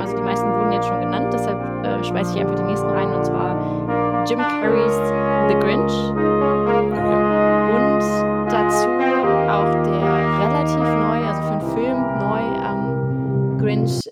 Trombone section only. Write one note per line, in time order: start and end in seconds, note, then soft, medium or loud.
0.04 1.54 A#3 loud
1.59 1.84 C4 medium
1.84 2.08 A#3 medium
2.10 2.33 F3 medium
2.34 3.87 D3 medium
3.86 4.10 A#3 loud
4.12 4.23 A#3 loud
4.38 4.61 D4 loud
4.64 6.15 C#4 loud
6.15 6.27 D#4 loud
6.40 6.51 C#4 loud
6.66 6.77 A#3 loud
6.91 8.41 G#3 loud
8.46 8.69 G#3 loud
8.72 8.83 G#3 loud
8.98 9.21 C4 loud
9.23 9.99 A#3 loud
10.00 10.75 A#3 loud
10.79 11.17 A#3 loud
11.20 11.39 G3 medium
11.41 11.60 D#3 medium
11.61 13.62 E3 medium